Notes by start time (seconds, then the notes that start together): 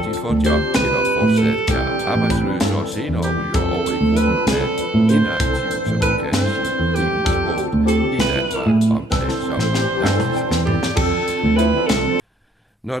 Already playing: F3 C4 D4 A4
0.13 muted fingered electric bass stroke, closed hi-hat
0.29 D2
0.44 F3 C4 D4 G4 C5, closed hi-hat
0.74 C2 F3 C4 D4 G4 B4, snare, closed hi-hat
1.05 muted fingered electric bass stroke, closed hi-hat
1.21 A2
1.36 A4, closed hi-hat
1.53 muted fingered electric bass stroke
1.67 C2 E3 C4 D4 G4 A4, kick, closed hi-hat
1.99 muted fingered electric bass stroke, closed hi-hat
2.15 A1
2.29 E3 C4 D4 B4, kick, closed hi-hat
2.60 G2 E3 C4 D4 A4, snare, closed hi-hat
2.92 muted fingered electric bass stroke, closed hi-hat
3.08 E2
3.22 G4, closed hi-hat
3.39 muted fingered electric bass stroke
3.53 F2 F3 C4 D4 A4, kick, closed hi-hat
3.86 muted fingered electric bass stroke, closed hi-hat
4.01 D2
4.16 F3 C4 D4 A4 B4, closed hi-hat
4.46 C2 F3 C4 D4 A4 B4, snare, closed hi-hat
4.78 muted fingered electric bass stroke, closed hi-hat
4.94 A2
5.09 C5, closed hi-hat
5.25 muted fingered electric bass stroke
5.39 C2 E3 C4 D4 A4, kick, closed hi-hat
5.71 muted fingered electric bass stroke, closed hi-hat
5.86 A1
6.00 E3 C4 D4 A4 B4, kick, closed hi-hat
6.31 G2 E3 C4 D4 A4 C5, snare, closed hi-hat
6.64 muted fingered electric bass stroke, closed hi-hat
6.79 E2
6.95 G4, closed hi-hat
7.24 F2 F3 C4 D4 A4, kick, closed hi-hat
7.57 muted fingered electric bass stroke, closed hi-hat
7.73 D2
7.85 F3 C4 D4 G4 A4, closed hi-hat
8.17 C2 F3 C4 D4 E4 B4, snare, closed hi-hat
8.50 muted fingered electric bass stroke, closed hi-hat
8.66 A2
8.81 closed hi-hat
8.96 muted fingered electric bass stroke
9.10 C2 E3 C4 D4 A4 C5, kick, snare
9.29 snare
9.42 muted fingered electric bass stroke
9.57 A1, snare
9.72 E3 C4 D4 G4, snare
10.02 G2 E3 C4 D4 A4, snare
10.20 mid tom
10.35 G5, muted fingered electric bass stroke
10.51 E2, snare
10.65 G4 D5, floor tom
10.81 muted fingered electric bass stroke, snare
10.95 F2 F3 C4 D4 A4, kick, crash
11.28 muted fingered electric bass stroke, closed hi-hat
11.43 D2
11.56 F3 C4 D4 E4 B4, closed hi-hat
11.87 C2 F3 C4 D4 A4, snare, closed hi-hat